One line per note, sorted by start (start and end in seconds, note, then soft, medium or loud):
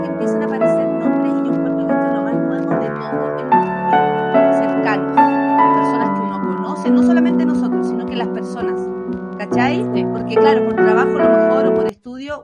0.00 2.68 F#2 medium
0.00 0.61 E3 soft
0.00 0.66 C#5 medium
0.20 1.85 A3 medium
0.61 1.46 E3 soft
0.61 2.26 E5 medium
1.05 1.88 C#4 medium
1.48 2.29 E3 soft
1.89 2.69 C#4 medium
2.31 2.71 E3 soft
2.71 5.96 D2 medium
3.12 3.91 D3 soft
3.52 5.13 F#3 medium
3.52 3.90 A5 medium
3.92 4.75 D3 soft
3.92 4.35 F#5 medium
4.34 5.16 C#4 medium
4.34 5.20 E5 medium
4.76 5.57 D3 soft
5.17 5.97 C#4 medium
5.17 5.60 A5 medium
5.58 5.99 D3 soft
5.58 8.57 B5 medium
6.01 9.47 G2 soft
6.42 7.27 F#3 soft
6.85 8.57 B3 soft
7.28 8.14 F#3 soft
7.72 8.60 F#4 soft
8.15 9.06 F#3 soft
8.62 9.48 F#4 medium
9.08 9.50 F#3 soft
9.51 11.89 B1 soft
9.51 11.89 B2 medium
9.94 10.78 F#3 soft
10.36 11.21 A3 soft
10.36 10.80 A4 medium
10.78 11.62 F#3 soft
10.78 11.21 F#4 medium
11.19 11.89 A3 medium
11.19 11.89 E4 medium
11.63 11.89 F#3 soft